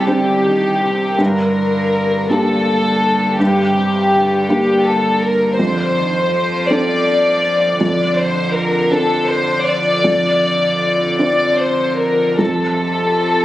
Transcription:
Already playing: C2
0.06 D3 C4 D4 G4
0.44 D#3
0.82 C3
1.18 G2 D3 A#4
2.30 D3 A#3 D4 G4 A4
3.40 G2 D3 G4
3.77 C3
4.13 D3
4.49 A#3 D4 G4
4.85 A4
5.22 A#4
5.58 F2 D3 C5
5.96 D#3
6.33 F3
6.70 C4 D4 A4 D5
7.80 F2 D3 D5
8.17 C5
8.54 A#4
8.91 C4 D4 A4
9.28 C5
9.66 D5
10.04 F2
11.19 C4 D4 C5 D5
11.59 C5
11.99 A#4
12.39 F2 C3 A4

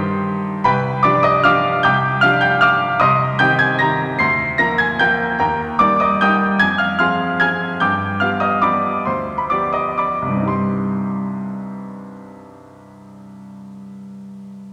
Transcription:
Already playing: G2 D#3 D#4 G4 C5 G5 C6
0.64 C2 B4 G5 B5
1.03 F3 D4 G4 D5 D6
1.23 D#5 D#6
1.44 F3 D4 G4 F5 D6 F6
1.83 C2 G5 D6 G6
2.21 F3 D4 G4 F5 F6
2.41 G5 G6
2.61 F5 D6 F6
3.00 C2 D#5 C6 D#6
3.39 D#3 C4 G4 G5 G6
3.59 G#5 G#6
3.79 D#3 C4 G4 A#5 A#6
4.19 D2 C6 C7
4.58 F3 A#3 A#4 A#5 A#6
4.78 G#5 G#6
4.99 F3 A#3 A#4 G5 G6
5.39 D#2 A#4 G5 A#5
5.79 G3 D#4 A#4 D5 D6
6.00 D#5 D#6
6.21 G3 D#4 A#4 G5 D#6 G6
6.59 F2 G#5 G#6
6.78 F5 F6
6.99 F3 C4 G#4 F5 C6 F6
7.40 F3 C4 G#4 G#5 F6 G#6
7.80 G2 G5 D6 G6
8.20 F3 B3 G4 F5 F6
8.40 D#5 D#6
8.62 F3 B3 G4 D5 B5 D6
9.05 D2 C5 C6
9.38 B5
9.50 F3 B3 G4 D5 D6
9.73 D#5 D#6
9.98 D5 B5 D6
10.22 C2
10.26 G2
10.31 G3
10.35 C4
10.40 D#4
10.44 G4 C6

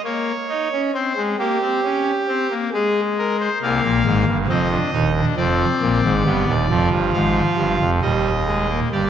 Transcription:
0.05 A#3 C#5
0.49 D#4
0.72 C#4
0.94 C4 C5
1.17 G#3
1.39 A#3 G4
1.62 C4
1.84 C#4
2.28 C4
2.51 A#3
2.73 G#3 G#4
3.18 A#4
3.40 C5
3.62 C2 C3 A#3 F5
3.84 A#1 A#2
4.05 G#1 G#2
4.27 G1 G2
4.49 F1 F2 C4 D#5
4.71 D4
4.93 D#1 D#2 D#4
5.16 D4
5.36 F1 F2 C4 D5
5.82 A#1 A#2
6.03 G#1 G#2
6.25 G1 G2 B3
6.47 D#1 D#2
6.69 F1 F2 F3
6.91 G1 G2
7.13 G#1 G#2 F5
7.57 G1 G2
7.79 F1 F2
8.02 D#1 D#2 G3 D#5
8.47 G#3
8.69 A#3
8.92 G1 G2 G4 D5

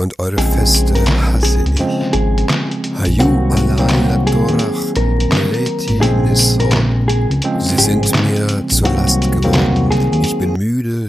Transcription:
0.37 A#1 C#3 F3 G#3 C4 G#4, closed hi-hat
0.74 closed hi-hat
0.95 A#4, closed hi-hat
1.06 snare, clap, closed hi-hat
1.43 G#4, closed hi-hat
1.66 C#2, closed hi-hat
1.77 C#3 F3 G#3 C4, closed hi-hat
2.01 snare
2.13 G#1 G#4, closed hi-hat
2.38 closed hi-hat
2.49 snare, clap, closed hi-hat
2.71 closed hi-hat
2.84 closed hi-hat
3.05 A#1, closed hi-hat
3.18 C2 D#3 F#3 A#3 C4 F#4, closed hi-hat
3.57 closed hi-hat
3.78 D#3 F#3 A#3 C4, closed hi-hat
3.89 snare, clap, closed hi-hat
4.27 G#4, closed hi-hat
4.48 D#2, closed hi-hat
4.59 closed hi-hat
4.96 A#1 A#4, closed hi-hat
5.20 closed hi-hat
5.32 snare, clap, closed hi-hat
5.54 closed hi-hat
5.66 closed hi-hat
5.88 G#1, closed hi-hat
6.01 A#1 C#3 F3 G#3 C4 G#4, closed hi-hat
6.39 closed hi-hat
6.60 A#4, closed hi-hat
6.71 snare, clap, closed hi-hat
7.08 G#4, closed hi-hat
7.30 C#2, closed hi-hat
7.42 C#3 F3 G#3 C4, closed hi-hat
7.66 snare
7.78 G#1 G#4, closed hi-hat
8.03 closed hi-hat
8.14 snare, clap, closed hi-hat
8.36 closed hi-hat
8.49 closed hi-hat
8.70 A#1, closed hi-hat
8.83 C2 D#3 F#3 A#3 C4 F#4, closed hi-hat
9.07 closed hi-hat
9.22 closed hi-hat
9.42 D#3 F#3 A#3 C4, closed hi-hat
9.53 snare, clap, closed hi-hat
9.76 closed hi-hat
9.91 G#4, snare, closed hi-hat
10.13 D#2, closed hi-hat
10.24 closed hi-hat

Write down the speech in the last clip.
und eure Feste hasse ich. Hayu alai latorach nileti neso. Sie sind mir zur Last geworden, ich bin müde,